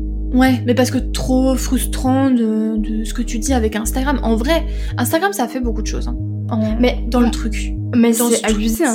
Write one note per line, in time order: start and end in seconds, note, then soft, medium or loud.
0.00 0.44 G#1 medium
0.00 8.75 G#3 medium
0.00 8.75 D#4 medium
0.00 8.75 A#4 medium
0.00 8.75 B4 medium
0.00 8.75 F#5 medium
0.48 0.96 G#2 medium
0.99 2.03 G#1 medium
2.06 2.24 G#2 medium
2.77 3.46 D#1 medium
3.48 3.67 C#2 medium
3.84 4.89 G#1 loud
4.91 5.10 G#2 medium
5.63 6.15 G#1 medium
6.19 6.67 G#2 medium
6.70 7.74 G#1 medium
7.77 7.95 G#2 medium
8.48 8.75 D#1 medium